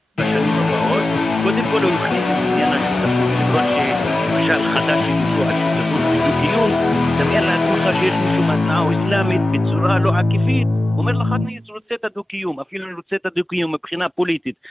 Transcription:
overdriven electric guitar
0.18 A2 E3 A3 C#4 A4
0.43 A3 C#4 A4
0.67 E3 A3 C#4 A4
0.92 A3 C#4 A4
1.15 A2 E3 A3 C#4 A4
1.38 A3 C#4 A4
1.63 E3 A3 C#4 A4
1.87 A3 C#4 A4
2.10 B2 F#3 B3 D4 F#4
2.33 B3 D4 F#4
2.57 F#3 B3 D4 F#4
2.81 B3 D4 F#4
3.04 B2 F#3 B3 D4 F#4
3.28 B3 D4 F#4
3.53 F#3 B3 D4 F#4
3.79 B3 D4 F#4
4.03 A2 E3 A3 C#4 E4
4.27 A3 C#4 E4
4.51 E3 A3 C#4 E4
4.76 A3 C#4 E4
5.00 A2 E3 A3 C#4 E4
5.24 A3 C#4 E4
5.49 E3 A3 C#4 E4
5.73 A3 C#4 E4
5.97 E2 B2 E3 G#3 B3 E4
6.20 E3 G#3 B3 E4
6.44 E3 G#3 B3 E4
6.68 E3 G#3 B3 E4
6.93 E2 B2 E3 G#3 B3 E4
7.17 E3 G#3 B3 E4
7.40 E3 G#3 B3 E4
7.65 E3 G#3 B3 E4
7.90 A2 E3 A3 C#4
7.94 A4

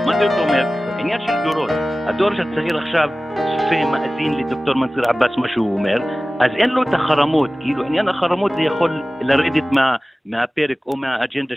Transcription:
grand piano
Already playing: A#2 F3 A#4 C5 D5 D#5
0.09 G#3 F5
0.20 D#5
0.30 D5
0.38 D#5
0.48 F3 D5 F5
0.88 G#3
1.28 D4 D5 F5
1.69 D#2 A#4 D#5
2.11 A#2
2.52 D#3
2.94 A#2
3.30 G#4
3.36 D#3 G4 D#5
3.59 G#4 G5
3.82 A#3 A#5
4.24 D#2 A#3 G4
5.13 F4
5.77 D#4
5.99 D#3 G3 A#3 D4
6.86 C2 D#3 C4
7.69 C4
8.49 G3 C4 D#4 G#4
8.69 A#4
9.31 F2 C4 G#4

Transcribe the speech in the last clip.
מה זה אומר? עניין של דורות. הדור הצעיר עכשיו צופה, מאזין לדוקטור מנסור עבאס, מה שהוא אומר, אז אין לו את החרמות, כאילו עניין החרמות זה יכול לרדת מה, מהפרק או מהאג'נדה